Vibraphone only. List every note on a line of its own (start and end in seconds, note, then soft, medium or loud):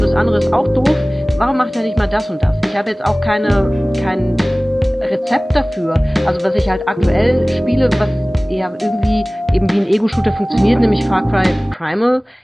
0.00 0.89 C5 medium
0.87 1.77 D5 medium
1.76 3.03 D#5 medium
3.08 4.35 D5 loud
4.41 5.24 C5 medium
5.23 5.28 F5 medium
5.30 6.12 D#5 loud
6.17 6.57 C5 medium
6.61 7.05 A#4 medium
7.04 7.49 C5 medium
7.49 8.76 D#5 loud
8.81 9.64 F5 loud
10.13 11.74 G5 loud